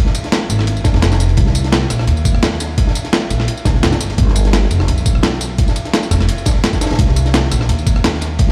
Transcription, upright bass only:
0.50 0.85 G#1 medium
0.85 0.93 F1 medium
0.94 1.36 F1 medium
1.37 1.89 C2 loud
1.90 2.06 A#1 medium
2.07 2.76 D#2 loud
3.30 3.46 A#1 medium
3.65 3.85 C2 loud
3.83 4.17 G1 medium
4.18 4.69 G1 loud
4.71 4.87 F1 medium
4.88 5.57 B1 loud
6.11 6.27 F1 medium
6.91 6.98 B1 medium
6.99 7.50 C2 loud
7.51 7.67 A#1 medium
7.69 8.38 D#2 loud

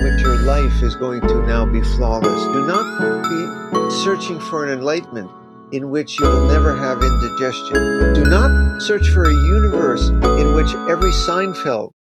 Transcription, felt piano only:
0.00 1.11 G#3 medium
0.00 1.24 B3 loud
0.00 1.24 C#4 loud
0.00 1.25 G#4 loud
0.00 1.24 A4 loud
0.00 1.12 B4 medium
1.22 2.04 G3 medium
1.22 1.30 A3 medium
1.22 2.05 F4 medium
1.22 2.05 A4 medium
1.29 2.08 A#3 medium
2.22 2.74 F#3 medium
2.22 2.74 A3 medium
2.22 2.75 E4 medium
2.22 2.75 G#4 loud
2.99 3.51 F#3 medium
2.99 3.51 A3 medium
2.99 3.52 E4 medium
2.99 3.52 A4 medium
3.72 5.11 F#3 medium
3.72 5.11 A3 medium
3.72 5.12 E4 medium
3.72 5.12 B4 medium
6.22 7.26 G#3 medium
6.22 7.26 C#4 medium
6.22 7.27 E4 medium
6.22 7.27 B4 loud
7.72 7.91 G#3 medium
7.72 7.91 C#4 medium
7.72 7.92 E4 medium
7.72 7.92 G#4 medium
7.99 9.18 G#3 medium
7.99 9.18 C#4 medium
7.99 9.19 E4 medium
7.99 9.19 B4 medium
9.72 10.08 G#3 medium
9.72 10.08 C#4 medium
9.72 10.09 E4 medium
9.72 10.09 B4 medium
10.22 11.26 A3 medium
10.22 11.26 C#4 medium
10.22 11.26 F#4 loud
10.22 11.27 B4 loud

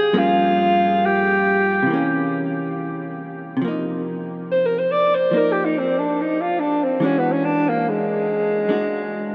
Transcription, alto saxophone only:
0.00 0.20 G#4 medium
0.18 1.07 F4 medium
1.06 2.45 G4 medium
4.52 4.67 C5 medium
4.66 4.80 A#4 medium
4.79 4.93 C5 medium
4.92 5.16 D5 medium
5.15 5.39 C5 medium
5.38 5.54 A#4 medium
5.52 5.67 G4 medium
5.65 5.80 D#4 medium
5.78 6.00 C4 medium
5.99 6.23 D4 medium
6.21 6.43 D#4 medium
6.42 6.61 F4 medium
6.60 6.85 D4 medium
6.84 7.07 C4 medium
7.05 7.21 C#4 medium
7.19 7.34 B3 medium
7.32 7.46 C#4 medium
7.44 7.71 D4 medium
7.69 7.91 A#3 medium
7.89 9.35 G#3 medium

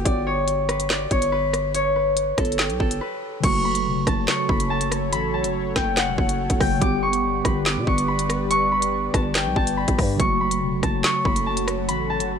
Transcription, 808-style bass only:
0.06 1.07 G1 loud
1.11 2.34 G1 loud
2.38 2.71 G1 loud
2.70 2.80 B1 loud
2.80 3.00 G1 loud
3.44 3.87 F#1 loud
3.86 3.98 E1 loud
3.96 4.06 F#1 loud
4.07 4.27 F#1 loud
4.49 5.14 F#1 loud
5.12 5.46 A1 loud
5.44 5.74 F#1 loud
5.76 6.09 F#1 loud
6.08 6.18 E1 loud
6.18 6.49 F#1 loud
6.50 6.60 F#1 loud
6.61 6.81 F#1 loud
6.82 7.42 G1 loud
7.45 7.78 G1 loud
7.77 7.87 B2 loud
7.87 9.10 G1 loud
9.14 9.47 G1 loud
9.46 9.56 B1 loud
9.56 9.87 G1 loud
9.88 9.98 G1 loud
9.99 10.19 G2 loud
10.20 10.63 F#1 loud
10.62 10.74 E1 loud
10.72 10.82 F#1 loud
10.83 11.03 F#1 loud
11.25 11.90 F#1 loud
11.89 12.22 A1 loud
12.20 12.39 F#1 loud

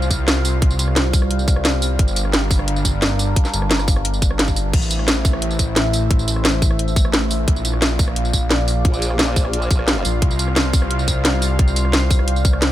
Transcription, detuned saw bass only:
0.00 0.61 C2 loud
0.62 1.98 C2 medium
1.99 3.35 G1 loud
3.53 4.72 G1 loud
4.73 6.09 A1 medium
6.11 7.46 A1 medium
7.48 8.84 A#1 medium
10.05 10.21 A#1 loud
10.22 11.58 C2 loud

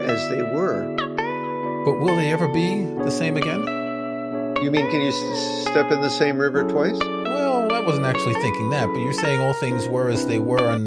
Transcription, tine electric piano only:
0.00 0.28 D3 loud
0.00 0.28 B3 loud
0.00 0.29 E4 loud
0.00 0.29 F#4 loud
0.00 0.30 D5 loud
0.72 1.33 D3 medium
0.72 1.34 B3 medium
0.72 1.34 E4 medium
0.72 1.35 F#4 medium
0.76 1.35 G#4 medium
1.62 2.23 D3 medium
1.62 2.23 B3 medium
1.62 2.24 E4 medium
1.62 2.24 F#4 medium
1.62 2.25 D5 medium
2.51 2.83 D3 medium
2.51 2.83 B3 medium
2.51 2.84 E4 medium
2.51 2.84 F#4 medium
2.55 2.85 A4 medium
2.96 3.86 B2 loud
2.96 3.86 B3 loud
2.96 3.87 D4 loud
2.96 3.87 G#4 loud
2.96 3.88 C#5 loud
4.30 4.92 B2 medium
4.30 4.92 B3 medium
4.30 4.93 D4 medium
4.30 4.93 G#4 medium
4.35 4.94 C#5 medium
5.20 6.10 B2 medium
5.20 6.10 B3 medium
5.20 6.11 D4 medium
5.20 6.11 G#4 medium
5.24 5.29 C5 medium
5.31 6.15 C#5 medium
6.54 7.44 F#3 loud
6.54 7.45 C#4 loud
6.54 7.45 E4 loud
6.54 7.46 G#4 loud
6.58 7.46 A4 loud
7.89 8.50 F#3 medium
7.89 8.50 C#4 medium
7.89 8.51 E4 medium
7.89 8.51 G#4 medium
7.93 8.52 B4 medium
8.78 9.23 F#3 medium
8.78 9.24 C#4 medium
8.78 9.24 E4 medium
8.78 9.25 G#4 medium
8.78 9.25 A4 medium
9.68 9.99 C#3 medium
9.68 10.00 C#4 medium
9.68 10.00 D#4 medium
9.68 10.01 F4 medium
9.72 10.01 C5 medium
10.12 10.78 C3 loud
10.12 10.78 C4 loud
10.12 10.78 D4 loud
10.12 10.78 E4 loud
10.12 10.78 B4 loud

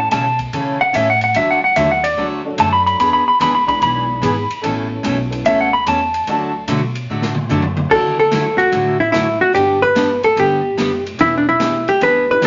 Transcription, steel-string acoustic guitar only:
0.11 0.24 C#3 medium
0.11 0.24 E3 medium
0.11 0.24 A3 medium
0.11 0.25 C#4 medium
0.11 0.25 A4 medium
0.53 0.76 C#3 medium
0.53 0.76 E3 medium
0.53 0.77 A3 medium
0.53 0.77 C#4 medium
0.53 0.77 A4 medium
0.93 1.06 C#3 medium
0.93 1.06 E3 medium
0.93 1.06 A3 medium
0.93 1.07 C#4 medium
0.93 1.07 A4 medium
1.35 1.58 D3 medium
1.35 1.58 F#3 medium
1.35 1.59 A3 medium
1.35 1.59 D4 medium
1.35 1.59 F#4 medium
1.76 1.88 D3 medium
1.76 1.89 F#3 medium
1.76 1.89 A3 medium
1.76 1.89 D4 medium
1.76 1.89 F#4 medium
2.17 2.40 D3 medium
2.17 2.41 F#3 medium
2.17 2.41 A3 medium
2.17 2.41 D4 medium
2.17 2.41 F#4 medium
2.58 2.70 D3 medium
2.58 2.70 F#3 medium
2.58 2.71 A3 medium
2.58 2.71 D4 medium
2.58 2.71 F#4 medium
3.00 3.22 E3 medium
3.00 3.23 B3 medium
3.00 3.23 D4 medium
3.00 3.23 G#4 medium
3.40 3.52 E3 medium
3.40 3.53 B3 medium
3.40 3.53 D4 medium
3.40 3.53 G#4 loud
3.81 4.04 E3 medium
3.81 4.05 B3 medium
3.81 4.04 D4 medium
3.81 4.05 G#4 medium
4.22 4.34 E3 medium
4.22 4.34 B3 medium
4.22 4.35 D4 medium
4.22 4.35 G#4 medium
4.63 4.86 B2 medium
4.63 4.86 E3 medium
4.63 4.87 A3 medium
4.63 4.87 C#4 medium
4.63 4.87 A4 medium
5.03 5.16 B2 medium
5.03 5.16 E3 medium
5.03 5.16 A3 medium
5.03 5.17 C#4 medium
5.03 5.17 A4 medium
5.45 5.68 B2 medium
5.45 5.68 E3 medium
5.45 5.68 A3 medium
5.45 5.69 C#4 medium
5.45 5.69 A4 medium
5.86 5.98 B2 medium
5.86 5.99 E3 medium
5.86 5.99 A3 medium
5.86 5.99 C#4 medium
5.86 5.99 A4 medium
6.27 6.50 D3 medium
6.27 6.50 F#3 medium
6.27 6.51 A3 medium
6.27 6.51 D4 medium
6.27 6.51 F#4 medium
6.68 6.80 D3 medium
6.68 6.80 F#3 medium
6.68 6.81 A3 medium
6.68 6.81 D4 medium
6.68 6.81 F#4 medium
7.10 7.33 D3 medium
7.10 7.33 F#3 medium
7.10 7.33 A3 medium
7.10 7.33 D4 medium
7.10 7.33 F#4 medium
7.50 7.62 D3 medium
7.50 7.62 F#3 medium
7.50 7.63 A3 medium
7.50 7.63 D4 medium
7.50 7.63 F#4 medium
7.91 8.14 D3 soft
7.91 8.14 F#3 medium
7.91 8.14 A3 medium
7.91 8.14 E4 medium
7.91 8.14 F#4 medium
8.31 8.44 D3 medium
8.31 8.44 F#3 medium
8.31 8.44 A3 medium
8.31 8.44 E4 medium
8.31 8.45 F#4 medium
8.72 8.95 D3 medium
8.72 8.95 F#3 medium
8.72 8.96 A3 soft
8.72 8.96 E4 medium
8.72 8.96 F#4 medium
9.12 9.25 D3 medium
9.12 9.25 F#3 medium
9.12 9.26 A3 medium
9.12 9.26 E4 medium
9.12 9.26 F#4 medium
9.53 9.77 D3 medium
9.53 9.77 G3 medium
9.53 9.78 B3 medium
9.53 9.77 D4 medium
9.53 9.78 G4 medium
9.95 10.08 D3 medium
9.95 10.08 G3 medium
9.95 10.08 B3 medium
9.95 10.08 D4 medium
9.95 10.08 G4 medium
10.36 10.59 D3 soft
10.36 10.60 G3 medium
10.36 10.60 B3 medium
10.36 10.60 D4 medium
10.36 10.60 G4 medium
10.77 10.90 D3 medium
10.77 10.90 G3 medium
10.77 10.90 B3 medium
10.77 10.90 D4 medium
10.77 10.90 G4 medium
11.19 11.42 E3 medium
11.19 11.42 B3 medium
11.19 11.42 D4 medium
11.19 11.42 G4 medium
11.60 11.72 E3 medium
11.60 11.72 B3 medium
11.60 11.72 D4 medium
11.60 11.73 G4 medium
12.01 12.24 E3 medium
12.01 12.24 B3 soft
12.01 12.24 D4 medium
12.01 12.25 G4 medium
12.42 12.47 E3 medium
12.42 12.47 B3 medium
12.42 12.47 D4 medium
12.42 12.47 G4 medium

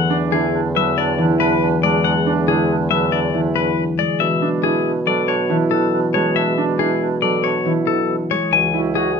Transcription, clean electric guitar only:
0.00 0.17 F#5 medium
0.32 0.60 G#4 medium
0.76 1.03 E5 medium
0.98 1.25 D5 medium
1.40 1.68 B4 medium
1.83 2.11 D5 medium
2.04 2.32 F#5 medium
2.48 2.76 G#4 medium
2.91 3.19 E5 medium
3.12 3.40 D5 medium
3.56 3.84 B4 medium
3.99 4.27 D5 medium
4.20 4.48 E5 medium
4.63 4.91 G#4 medium
5.07 5.35 D5 medium
5.28 5.56 C#5 medium
5.71 5.99 A4 medium
6.14 6.42 C#5 medium
6.36 6.64 E5 medium
6.79 7.07 G#4 medium
7.22 7.50 D5 medium
7.44 7.72 C#5 medium
7.87 8.15 A4 medium
8.31 8.59 C#5 medium
8.53 8.80 G#5 medium
8.95 9.19 G#4 medium

